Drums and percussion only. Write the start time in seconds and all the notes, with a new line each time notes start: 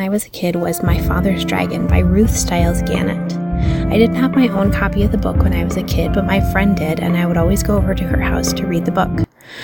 0.86 kick, closed hi-hat, shaker
1.10 shaker
1.21 closed hi-hat, shaker
1.44 shaker
1.56 cross-stick, closed hi-hat, shaker
1.77 shaker
1.89 kick, closed hi-hat, shaker
2.13 closed hi-hat, shaker
2.25 kick, closed hi-hat, shaker
2.46 shaker
2.59 kick, closed hi-hat
2.80 closed hi-hat, shaker
2.91 cross-stick, closed hi-hat, shaker
3.16 shaker
3.26 open hi-hat, shaker
3.50 closed hi-hat, shaker
3.62 kick, closed hi-hat, shaker
3.86 shaker
3.97 closed hi-hat, shaker
4.20 shaker
4.32 cross-stick, closed hi-hat, shaker
4.53 shaker
4.65 kick, closed hi-hat, shaker
4.89 closed hi-hat, shaker
5.01 kick, closed hi-hat, shaker
5.22 shaker
5.35 kick, closed hi-hat
5.56 closed hi-hat, shaker
5.67 cross-stick, closed hi-hat, shaker
5.91 kick, shaker
6.03 open hi-hat, shaker
6.26 closed hi-hat, shaker
6.38 kick, closed hi-hat, shaker
6.62 shaker
6.73 closed hi-hat, shaker
6.95 shaker
7.08 cross-stick, closed hi-hat, shaker
7.29 shaker
7.41 kick, closed hi-hat, shaker
7.64 closed hi-hat, shaker
7.76 kick, closed hi-hat, shaker
7.97 shaker
8.11 kick, closed hi-hat
8.32 closed hi-hat, shaker
8.44 cross-stick, closed hi-hat, shaker
8.67 shaker
8.79 open hi-hat, shaker
9.02 closed hi-hat, shaker
9.14 closed hi-hat, shaker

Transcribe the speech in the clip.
I was a kid was My Father's Dragon by Ruth Stiles Gannett. I didn't have my own copy of the book when I was a kid, but my friend did, and I would always go over to her house to read the book.